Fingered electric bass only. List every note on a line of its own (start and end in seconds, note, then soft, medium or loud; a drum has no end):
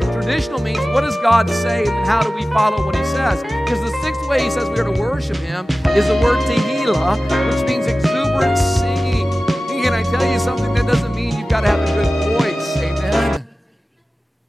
0.02 0.34 A#1 medium
0.57 1.04 D2 medium
1.10 muted fingered electric bass stroke soft
1.30 1.77 F2 medium
1.84 2.16 C2 medium
2.22 muted fingered electric bass stroke soft
2.40 2.55 D2 medium
2.77 2.92 D2 medium
2.93 3.25 D#2 medium
3.51 4.72 C#2 medium
4.76 5.08 A#1 medium
5.13 5.44 C#2 medium
5.69 5.83 C2 medium
5.85 6.49 C#2 loud
6.95 7.58 C2 medium
7.69 muted fingered electric bass stroke soft
7.88 8.02 C2 medium
8.24 8.38 G#1 medium
8.41 8.72 F#1 medium
8.76 9.40 F#1 loud
9.85 10.48 F1 medium
10.58 10.90 G#1 medium
10.94 11.26 A#1 loud
11.50 11.67 C#2 medium
11.67 12.31 D#2 loud
12.75 13.37 C#2 medium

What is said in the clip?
Traditional means what does God say and then how do we follow what He says? Because the sixth way He says we are to worship Him is the word tehillah, which means exuberant singing. And can I tell you something? That doesn't mean you've got to have a good voice. Amen.